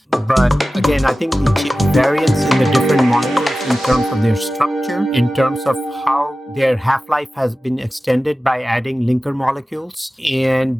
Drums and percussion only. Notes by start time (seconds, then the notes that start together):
0.12 kick, closed hi-hat, percussion blips, shaker
0.28 closed hi-hat
0.37 closed hi-hat, shaker
0.51 closed hi-hat, percussion blips, shaker
0.61 finger snap, kick, snare, closed hi-hat, shaker
0.75 closed hi-hat
0.84 closed hi-hat, percussion blips, shaker
0.99 closed hi-hat, shaker
1.08 kick, closed hi-hat, shaker
1.32 closed hi-hat, percussion blips, shaker
1.46 snare, closed hi-hat, mid tom, percussion blips, shaker
1.56 finger snap, kick, snare, closed hi-hat, shaker
1.70 closed hi-hat, percussion blips
1.80 closed hi-hat, shaker
1.94 closed hi-hat, shaker
2.03 kick, closed hi-hat, shaker
2.18 snare, percussion blips
2.27 closed hi-hat, mid tom, shaker
2.41 snare, closed hi-hat, shaker
2.51 finger snap, kick, snare, closed hi-hat, percussion blips, shaker
2.65 snare, closed hi-hat
2.75 closed hi-hat, percussion blips, shaker
2.89 closed hi-hat, shaker
2.99 kick, closed hi-hat, percussion blips, shaker
3.13 closed hi-hat
3.22 closed hi-hat, shaker
3.36 percussion blips, shaker
3.46 finger snap, kick, snare, closed hi-hat, shaker
3.61 closed hi-hat
3.70 kick, shaker
3.84 percussion blips, shaker